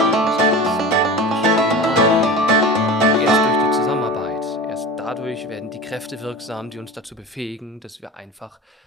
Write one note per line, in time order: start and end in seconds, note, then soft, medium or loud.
0.00 0.10 E2 medium
0.00 0.10 C#4 medium
0.00 0.13 C#4 medium
0.00 0.12 E4 medium
0.00 0.13 E4 medium
0.00 0.13 G4 medium
0.00 0.88 D5 medium
0.13 0.37 D3 medium
0.13 0.38 A3 medium
0.27 0.52 D4 medium
0.38 0.51 D3 medium
0.38 0.48 A3 medium
0.38 0.52 A3 loud
0.38 0.65 A3 medium
0.38 0.52 D4 loud
0.38 0.48 F#4 medium
0.38 0.50 F#4 loud
0.38 0.48 D5 loud
0.38 0.48 A5 medium
0.51 0.78 D4 medium
0.51 0.65 D4 medium
0.51 0.64 F#4 medium
0.65 0.90 F#2 medium
0.65 1.03 A3 medium
0.79 0.91 D4 medium
0.91 1.16 G2 medium
0.91 1.00 A3 medium
0.91 1.04 D4 medium
0.91 1.01 F#4 loud
0.91 1.01 D5 medium
0.91 1.01 A5 loud
1.05 1.18 D4 medium
1.18 1.68 A2 medium
1.18 1.57 A3 medium
1.31 1.68 C#4 medium
1.43 1.56 E3 medium
1.43 1.53 A3 medium
1.43 1.57 A3 loud
1.43 1.57 C#4 loud
1.43 1.53 E4 medium
1.43 1.81 E4 medium
1.43 1.55 E4 loud
1.43 1.53 C#5 medium
1.43 1.58 C#5 medium
1.43 1.53 A5 medium
1.56 2.00 A3 medium
1.56 1.70 C#4 medium
1.56 1.69 E4 medium
1.56 1.71 E5 loud
1.70 2.20 E2 medium
1.70 2.07 C#4 medium
1.70 1.84 C#5 medium
1.84 2.09 E4 medium
1.84 1.97 E5 loud
1.96 2.21 E3 medium
1.96 2.05 A3 medium
1.96 2.22 A3 medium
1.96 2.22 C#4 medium
1.96 2.05 E4 loud
1.96 2.22 E4 loud
1.96 2.23 G4 medium
1.96 2.06 C#5 loud
1.96 2.23 C#5 loud
1.96 2.06 A5 loud
2.10 2.23 E4 medium
2.23 2.60 D3 medium
2.23 2.47 D3 medium
2.23 2.97 D5 medium
2.36 2.61 A3 medium
2.48 2.61 D3 loud
2.48 2.58 A3 medium
2.48 2.62 A3 loud
2.48 2.74 D4 medium
2.48 2.62 D4 loud
2.48 2.58 F#4 medium
2.48 2.60 F#4 loud
2.48 2.58 D5 medium
2.48 2.58 A5 medium
2.62 2.99 A3 medium
2.62 2.75 D4 soft
2.62 2.74 F#4 medium
2.75 3.25 A2 medium
2.75 2.87 D4 medium
2.88 3.00 D4 medium
3.00 3.13 D3 medium
3.00 3.10 A3 medium
3.00 3.14 A3 medium
3.00 3.13 D4 medium
3.00 3.14 D4 medium
3.00 3.10 F#4 medium
3.00 3.13 F#4 medium
3.00 3.10 D5 loud
3.00 3.10 A5 medium
3.14 3.27 D4 medium
3.14 3.28 D4 soft
3.14 3.27 F#4 medium
3.26 6.87 D3 medium
3.26 6.86 A3 medium
3.26 6.83 A3 medium
3.26 6.88 A3 medium
3.26 6.88 D4 medium
3.26 3.33 D4 medium
3.26 6.87 F#4 medium
3.26 6.88 D5 medium
3.26 6.88 A5 medium
3.30 6.89 F#4 medium
3.30 6.85 F#4 medium
3.30 6.86 A4 medium